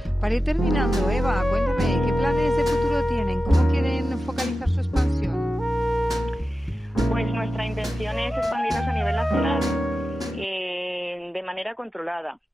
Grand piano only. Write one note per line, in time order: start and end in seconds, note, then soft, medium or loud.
0.00 0.23 D#5 medium
0.58 1.76 F3 medium
0.58 1.77 G#3 soft
0.63 1.78 B3 medium
0.63 1.79 D#4 medium
0.71 1.80 G#4 medium
1.78 3.45 F#3 medium
1.78 3.52 B3 soft
1.78 3.52 D4 soft
1.78 3.52 E4 soft
1.78 3.53 G#4 medium
3.46 6.95 F#3 medium
3.46 4.92 C#4 medium
3.52 4.93 D#4 medium
3.52 6.99 F4 medium
3.57 6.97 A#4 medium
4.93 6.96 C#4 soft
4.93 6.97 D#4 soft
4.93 6.97 G#4 medium
6.95 8.71 G#3 medium
6.95 8.71 A#3 soft
6.95 8.72 C#4 soft
6.95 8.72 E4 soft
6.99 8.73 A#4 medium
9.31 10.44 G3 medium
9.31 10.44 B3 medium
9.31 10.44 C#4 medium
9.31 10.44 D#4 medium
9.37 10.44 A#4 medium